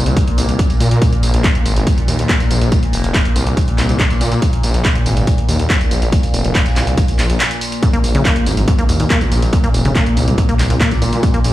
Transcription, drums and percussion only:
0.06 closed hi-hat, tambourine
0.17 kick, closed hi-hat, tambourine
0.28 closed hi-hat
0.38 open hi-hat, tambourine
0.49 closed hi-hat, tambourine
0.59 kick, closed hi-hat, tambourine
0.70 closed hi-hat, tambourine
0.80 open hi-hat, tambourine
0.91 closed hi-hat, tambourine
1.02 kick, closed hi-hat, tambourine
1.13 closed hi-hat
1.23 open hi-hat, tambourine
1.34 closed hi-hat, tambourine
1.44 kick, clap, closed hi-hat, tambourine
1.55 closed hi-hat
1.66 open hi-hat, tambourine
1.76 closed hi-hat, tambourine
1.87 kick, closed hi-hat, tambourine
1.98 closed hi-hat
2.08 open hi-hat, tambourine
2.19 closed hi-hat, tambourine
2.29 kick, clap, closed hi-hat, tambourine
2.40 closed hi-hat, tambourine
2.51 open hi-hat, tambourine
2.61 closed hi-hat, tambourine
2.72 kick, closed hi-hat, tambourine
2.83 closed hi-hat
2.93 open hi-hat, tambourine
3.04 closed hi-hat, tambourine
3.14 kick, clap, closed hi-hat, tambourine
3.25 closed hi-hat
3.36 open hi-hat, tambourine
3.47 closed hi-hat, tambourine
3.57 kick, closed hi-hat, tambourine
3.68 closed hi-hat
3.78 clap, open hi-hat, tambourine
3.89 closed hi-hat, tambourine
4.00 kick, clap, closed hi-hat, tambourine
4.10 closed hi-hat, tambourine
4.21 open hi-hat, tambourine
4.32 closed hi-hat, tambourine
4.42 kick, closed hi-hat, tambourine
4.53 closed hi-hat
4.63 open hi-hat, tambourine
4.74 closed hi-hat, tambourine
4.85 kick, clap, closed hi-hat, tambourine
4.95 closed hi-hat
5.06 open hi-hat, tambourine
5.17 closed hi-hat, tambourine
5.27 kick, closed hi-hat, tambourine
5.38 closed hi-hat
5.49 open hi-hat, tambourine
5.59 closed hi-hat
5.70 kick, clap, closed hi-hat, tambourine
5.81 closed hi-hat, tambourine
5.91 open hi-hat, tambourine
6.02 closed hi-hat, tambourine
6.12 kick, closed hi-hat, tambourine
6.23 closed hi-hat, tambourine
6.34 open hi-hat, tambourine
6.45 closed hi-hat, tambourine
6.55 kick, clap, closed hi-hat, tambourine
6.66 closed hi-hat, tambourine
6.76 clap, open hi-hat, tambourine
6.87 closed hi-hat, tambourine
6.97 kick, closed hi-hat, tambourine
7.08 closed hi-hat, tambourine
7.19 clap, open hi-hat, tambourine
7.30 closed hi-hat, tambourine
7.40 clap, closed hi-hat, tambourine
7.51 closed hi-hat, tambourine
7.61 open hi-hat, tambourine
7.72 closed hi-hat, tambourine
7.83 kick, closed hi-hat, tambourine
7.93 closed hi-hat
8.04 open hi-hat, tambourine
8.15 closed hi-hat, tambourine
8.25 kick, clap, closed hi-hat, tambourine
8.36 closed hi-hat
8.46 open hi-hat, tambourine
8.57 closed hi-hat, tambourine
8.68 kick, closed hi-hat, tambourine
8.79 closed hi-hat
8.89 open hi-hat, tambourine
9.00 closed hi-hat, tambourine
9.10 kick, clap, closed hi-hat, tambourine
9.21 closed hi-hat, tambourine
9.32 open hi-hat, tambourine
9.42 closed hi-hat, tambourine
9.53 kick, closed hi-hat, tambourine
9.64 closed hi-hat
9.74 open hi-hat, tambourine
9.85 closed hi-hat, tambourine
9.95 kick, clap, closed hi-hat, tambourine
10.06 closed hi-hat
10.17 open hi-hat, tambourine
10.28 closed hi-hat, tambourine
10.38 kick, closed hi-hat, tambourine
10.49 closed hi-hat
10.59 clap, open hi-hat, tambourine
10.70 closed hi-hat, tambourine
10.80 kick, clap, closed hi-hat, tambourine
10.91 closed hi-hat, tambourine
11.02 open hi-hat, tambourine
11.13 closed hi-hat, tambourine
11.23 kick, closed hi-hat, tambourine
11.34 closed hi-hat
11.44 open hi-hat, tambourine

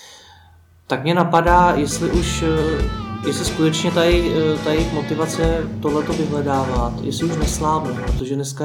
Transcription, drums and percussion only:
1.47 kick, closed hi-hat
1.91 snare, closed hi-hat
2.13 kick, snare, closed hi-hat
2.57 closed hi-hat
2.80 kick, closed hi-hat
3.23 closed hi-hat
3.45 snare, closed hi-hat
3.89 snare, closed hi-hat
4.11 kick, closed hi-hat
4.55 snare, closed hi-hat
4.78 kick, snare, closed hi-hat
5.21 closed hi-hat
5.44 kick, closed hi-hat
5.88 snare, closed hi-hat
6.10 snare, closed hi-hat
6.53 snare, closed hi-hat
6.76 kick, closed hi-hat
7.19 snare, closed hi-hat
7.41 kick, snare, closed hi-hat
7.85 closed hi-hat
8.07 kick, snare, closed hi-hat

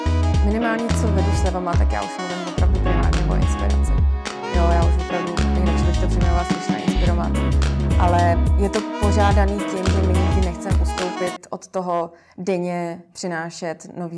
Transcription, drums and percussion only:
0.06 cross-stick, open hi-hat
0.23 closed hi-hat
0.34 kick, closed hi-hat
0.51 closed hi-hat
0.79 cross-stick, closed hi-hat
0.90 clap, closed hi-hat
1.07 closed hi-hat
1.18 open hi-hat
1.35 kick, closed hi-hat
1.46 closed hi-hat
1.74 kick, clap
2.02 closed hi-hat
2.30 cross-stick, open hi-hat
2.47 closed hi-hat
2.58 kick, closed hi-hat
2.75 closed hi-hat
3.03 kick, closed hi-hat
3.14 clap, closed hi-hat
3.31 closed hi-hat
3.42 kick, open hi-hat
3.59 closed hi-hat
3.70 closed hi-hat
3.98 kick
4.26 clap, closed hi-hat
4.54 cross-stick, open hi-hat
4.71 closed hi-hat
4.82 kick, closed hi-hat
4.99 closed hi-hat
5.01 closed hi-hat
5.05 closed hi-hat
5.06 closed hi-hat
5.08 closed hi-hat
5.27 cross-stick, closed hi-hat
5.29 cross-stick
5.34 cross-stick, clap, closed hi-hat
5.55 closed hi-hat
5.66 open hi-hat
5.83 kick, closed hi-hat
5.94 closed hi-hat
6.11 closed hi-hat
6.22 kick, clap
6.39 closed hi-hat
6.50 snare, clap, closed hi-hat
6.67 snare, closed hi-hat
6.79 open hi-hat
6.88 snare
7.06 kick, closed hi-hat, shaker
7.24 closed hi-hat
7.35 shaker
7.52 kick, closed hi-hat, shaker
7.63 clap, closed hi-hat, shaker
7.80 closed hi-hat
7.90 kick, open hi-hat, shaker
8.08 closed hi-hat, shaker
8.18 closed hi-hat, shaker
8.46 kick, shaker
8.64 shaker
8.75 clap, closed hi-hat, shaker
9.03 cross-stick, open hi-hat, shaker
9.20 closed hi-hat, shaker
9.31 kick, closed hi-hat, shaker
9.48 closed hi-hat
9.59 shaker
9.76 cross-stick, closed hi-hat, shaker
9.83 clap, closed hi-hat
9.87 closed hi-hat, shaker
9.92 closed hi-hat
9.96 closed hi-hat
10.03 closed hi-hat
10.14 open hi-hat, shaker
10.31 kick, closed hi-hat, shaker
10.42 closed hi-hat, shaker
10.71 kick, clap, shaker
10.88 shaker
10.99 clap, closed hi-hat, shaker
11.27 cross-stick, open hi-hat, shaker

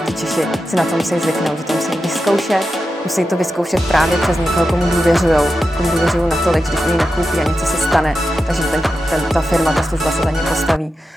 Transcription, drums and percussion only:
0.08 kick, snare, closed hi-hat
0.19 closed hi-hat
0.31 snare, open hi-hat
0.42 closed hi-hat
0.54 kick, snare, closed hi-hat
0.65 closed hi-hat
0.77 snare, open hi-hat
0.89 closed hi-hat
1.00 kick, snare, closed hi-hat
1.12 closed hi-hat
1.23 snare, open hi-hat
1.35 closed hi-hat
1.46 kick, snare, closed hi-hat
1.58 closed hi-hat
1.69 snare, open hi-hat
1.81 closed hi-hat
1.92 kick, snare, closed hi-hat
2.04 snare, closed hi-hat
2.15 snare, open hi-hat
2.27 snare, closed hi-hat
2.38 kick, snare, closed hi-hat
2.50 snare, closed hi-hat
2.62 snare, open hi-hat
2.73 snare, closed hi-hat
3.42 high tom
3.54 mid tom
3.65 mid tom
3.77 kick, closed hi-hat, crash
3.89 closed hi-hat
4.00 open hi-hat
4.12 closed hi-hat
4.23 kick, clap, closed hi-hat
4.35 closed hi-hat
4.46 open hi-hat
4.58 closed hi-hat
4.69 kick, closed hi-hat
4.81 closed hi-hat
4.92 open hi-hat
5.04 closed hi-hat
5.15 kick, clap, closed hi-hat
5.27 closed hi-hat
5.39 open hi-hat
5.50 closed hi-hat
5.62 kick, closed hi-hat
5.73 closed hi-hat
5.85 open hi-hat
5.96 closed hi-hat
6.08 kick, clap, closed hi-hat
6.19 closed hi-hat
6.31 open hi-hat
6.42 closed hi-hat
6.54 kick, closed hi-hat
6.65 closed hi-hat
6.77 clap, open hi-hat
6.88 closed hi-hat
7.00 kick, clap, closed hi-hat
7.12 closed hi-hat
7.23 open hi-hat
7.35 closed hi-hat
7.46 kick, closed hi-hat
7.58 closed hi-hat
7.69 open hi-hat
7.81 closed hi-hat
7.92 kick, clap, closed hi-hat
8.04 closed hi-hat
8.15 open hi-hat
8.27 closed hi-hat
8.38 kick, closed hi-hat
8.50 closed hi-hat
8.61 open hi-hat
8.73 closed hi-hat
8.84 kick, clap, closed hi-hat
8.96 closed hi-hat
9.08 open hi-hat
9.19 closed hi-hat
9.31 kick, closed hi-hat
9.42 closed hi-hat
9.54 open hi-hat
9.65 closed hi-hat
9.77 kick, clap, closed hi-hat
9.89 closed hi-hat
10.00 open hi-hat
10.12 closed hi-hat
10.23 kick, closed hi-hat
10.35 closed hi-hat
10.46 clap, open hi-hat
10.58 closed hi-hat
10.69 kick, clap, closed hi-hat

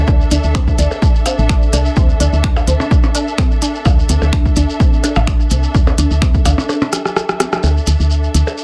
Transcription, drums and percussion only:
0.07 kick, percussion blips, shekere
0.21 shekere
0.31 open hi-hat, shekere
0.44 shekere
0.55 finger snap, kick, shekere
0.68 kick, shekere
0.78 open hi-hat, shekere
0.91 percussion blips, shekere
1.02 kick, shekere
1.15 shekere
1.26 open hi-hat, percussion blips, shekere
1.39 shekere
1.49 finger snap, kick, shekere
1.62 shekere
1.73 open hi-hat, percussion blips, shekere
1.85 shekere
1.96 kick, shekere
2.09 shekere
2.20 open hi-hat, shekere
2.33 shekere
2.44 finger snap, kick, shekere
2.56 percussion blips, shekere
2.67 open hi-hat, shekere
2.80 percussion blips, shekere
2.91 kick, shekere
3.03 percussion blips, shekere
3.15 open hi-hat, shekere
3.28 shekere
3.38 finger snap, kick, percussion blips, shekere
3.51 shekere
3.62 open hi-hat, shekere
3.75 shekere
3.85 kick, percussion blips, shekere
3.99 shekere
4.09 open hi-hat, shekere
4.22 percussion blips, shekere
4.33 finger snap, kick, shekere
4.45 kick, shekere
4.56 open hi-hat, shekere
4.69 shekere
4.80 kick, shekere
4.93 shekere
5.04 open hi-hat, percussion blips, shekere
5.15 percussion blips, shekere
5.27 finger snap, kick, shekere
5.40 shekere
5.50 open hi-hat, shekere
5.63 shekere
5.75 kick, shekere
5.87 percussion blips, shekere
5.98 open hi-hat, shekere
6.11 shekere
6.22 finger snap, kick, shekere
6.34 kick, shekere
6.45 open hi-hat, percussion blips, shekere
6.58 percussion blips, shekere
6.69 percussion blips, shekere
6.81 percussion blips, shekere
6.93 cross-stick, open hi-hat, shekere
7.05 cross-stick, shekere
7.16 cross-stick, shekere
7.29 cross-stick, shekere
7.40 cross-stick, open hi-hat, shekere
7.53 cross-stick, percussion blips, shekere
7.63 percussion blips, shekere
7.77 shekere
7.87 open hi-hat, shekere
8.00 shekere
8.10 shekere
8.24 shekere
8.34 open hi-hat, shekere
8.47 percussion blips, shekere
8.58 shekere

